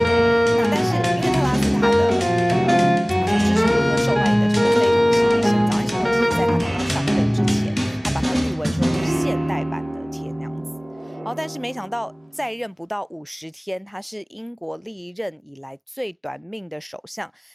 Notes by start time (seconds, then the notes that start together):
Already playing: F1
0.03 A#3 A#4, kick
0.07 crash
0.18 F#1
0.35 muted upright bass stroke
0.46 G#1, hi-hat pedal, ride
0.63 G#3 G#4, ride
0.74 A#1 F#3 F#4, snare, ride
0.91 F3 F4, kick
1.03 C2 F3 F4, hi-hat pedal, ride
1.21 C#3 F#3 C4 F4 F#4, snare, ride
1.33 C#2, ride
1.43 snare
1.52 D#3 G#3 C#4 F#4, snare
1.62 D#2, hi-hat pedal, ride
1.80 A#3 A#4, muted upright bass stroke
1.92 F#2, ride
2.10 F#3 F#4, snare
2.20 A#2 F3 F4, hi-hat pedal, ride
2.38 muted upright bass stroke, ride
2.50 C3 E3 F#3 A3 D4 F#4 G4, ride
2.68 D#3 F3 G#3 C#4 F4 F#4, snare
2.79 C#3, hi-hat pedal, ride
2.97 muted upright bass stroke, ride
3.08 F#2 F#3 F#4, ride
3.27 G#3 G#4, kick, crash
3.37 F2, hi-hat pedal
3.56 A#3 A#4, kick, ride
3.65 D#2 C#3 F#3 C4 F4, ride
3.95 C2, hi-hat pedal, ride
4.15 G#3 G#4
4.25 A#1, ride
4.43 kick
4.53 G#1 A#4, hi-hat pedal, ride
4.58 A#3
4.64 snare
4.72 A#3 A#4, snare, ride
4.83 F#1 F3 A#3 D#4 G#4, ride
5.12 G#1, hi-hat pedal, ride
5.30 ride
5.42 A#1 F3 G#3 A#3 D#4 G#4, ride
5.60 kick
5.72 C2, hi-hat pedal, ride
5.89 F#3, ride
5.93 F#4
6.01 C#2 A#3
6.05 A#4
6.18 A#3 A#4, muted upright bass stroke
6.30 D#2 A#3 A#4, floor tom, hi-hat pedal
6.48 floor tom
6.59 F#2, kick, crash
6.78 snare
6.89 C#3, hi-hat pedal, ride
7.07 D#3 G#3 C#4 F#4, kick, ride
7.18 A#2
7.37 D#3 G#3 C#4 F#4
7.48 G#2, hi-hat pedal, ride
7.77 F#2, snare, ride
7.93 muted upright bass stroke, kick
8.05 C#2, hi-hat pedal, ride
8.23 muted upright bass stroke, snare
8.34 D#2, snare
8.65 F2, hi-hat pedal, high tom
8.82 D#2, snare
8.88 D#3
8.93 D#2 F#3, kick, crash
9.01 C#4
9.07 F4
9.11 cymbal swell